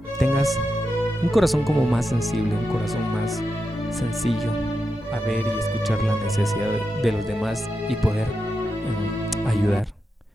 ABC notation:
X:1
M:6/8
L:1/16
Q:3/8=49
K:A
V:1 name="Violin section"
c'4 b2 a4 g2 | f4 e2 d6 | d'4 c'2 b4 a2 | g4 f2 e4- e f |]
V:2 name="Violin section"
z6 c6 | d12 | B6 e6- | e6 c6 |]
V:3 name="Viola section"
c4 B2 A4 G2 | F4 E2 D6 | d4 c2 B4 A2 | G4 F2 E4- E F |]
V:4 name="Cello section" clef=bass
A,,12- | A,,12 | G,,12 | A,,12 |]
V:5 name="Double bass section" clef=bass
A,,,12- | A,,,12 | G,,,12 | A,,,12 |]